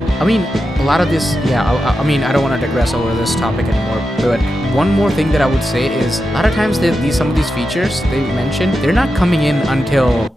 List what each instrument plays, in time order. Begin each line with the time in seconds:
0.08 picked electric bass C2, distorted electric guitar C3 G3 C4, lead electric guitar E5, kick, open hi-hat
0.54 picked electric bass A1, lead electric guitar F#5, snare, open hi-hat
0.75 picked electric bass G1, distorted electric guitar G2 D3 G3, kick
0.99 picked electric bass G1, lead electric guitar E5, open hi-hat
1.23 picked electric bass G1
1.44 picked electric bass G1, distorted electric guitar G2 D3 G3, lead electric guitar D5, snare, open hi-hat
1.67 picked electric bass G1, overdriven electric guitar D3 G3, kick
1.71 overdriven electric guitar G2
1.89 picked electric bass A1, distorted electric guitar A2 E3 A3, kick, open hi-hat
1.93 lead electric guitar C#5
2.16 lead electric guitar E5
2.35 picked electric bass A1, snare, open hi-hat
2.57 picked electric bass D#2, distorted electric guitar A2 E3 A3
2.63 lead electric guitar C#5
2.81 picked electric bass E1, distorted electric guitar E2 B2 E3, kick, open hi-hat
2.85 lead electric guitar B5
3.04 picked electric bass E1
3.28 picked electric bass E1, snare
3.37 high tom
3.49 picked electric bass B1, distorted electric guitar E2 B2 E3, mid tom
3.61 floor tom
3.72 picked electric bass C2, distorted electric guitar C3 G3 C4, lead electric guitar E5, kick, open hi-hat
4.17 picked electric bass A1, lead electric guitar F#5, snare, open hi-hat
4.41 picked electric bass G1, distorted electric guitar G2 D3 G3, kick
4.63 picked electric bass G1, lead electric guitar E5, open hi-hat
4.87 picked electric bass G1
5.08 picked electric bass G1, distorted electric guitar G2 D3 G3, lead electric guitar D5, snare, open hi-hat
5.31 picked electric bass B1, overdriven electric guitar G2 D3 G3, kick
5.53 picked electric bass A1, distorted electric guitar A2 E3 A3, lead electric guitar C#5, kick, open hi-hat
5.78 lead electric guitar E5
6.00 picked electric bass A1, lead electric guitar C#5, snare, open hi-hat
6.21 picked electric bass F#1, distorted electric guitar A2 E3 A3
6.44 picked electric bass E1, distorted electric guitar E2 B2 E3, lead electric guitar B4, kick, open hi-hat
6.70 picked electric bass E1
6.91 picked electric bass E1, lead electric guitar B4, snare, open hi-hat
7.14 picked electric bass A1, distorted electric guitar E2 B2 E3, kick
7.35 picked electric bass C2, distorted electric guitar C3 G3 C4, lead electric guitar E5, kick, open hi-hat
7.83 picked electric bass F#1, lead electric guitar F#5, snare, open hi-hat
8.02 picked electric bass G1, distorted electric guitar G2 D3 G3, kick
8.28 picked electric bass G1, lead electric guitar E5, open hi-hat
8.50 picked electric bass G1
8.71 picked electric bass G1, distorted electric guitar G2 D3 G3, snare, open hi-hat
8.75 lead electric guitar D5
8.95 picked electric bass B1, overdriven electric guitar G2 D3 G3, lead electric guitar E5, kick
9.17 picked electric bass A1, distorted electric guitar A2 E3 A3, kick, open hi-hat
9.63 picked electric bass A1, snare, open hi-hat
9.85 picked electric bass A1, distorted electric guitar A2 E3 A3
10.05 picked electric bass E1, distorted electric guitar E2 B2 E3, kick, snare
10.21 snare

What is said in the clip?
I mean, a lot of this, yeah, I, I mean, I don't want to digress over this topic anymore, but one more thing that I would say is a lot of times that these some of these features they mentioned, they're not coming in until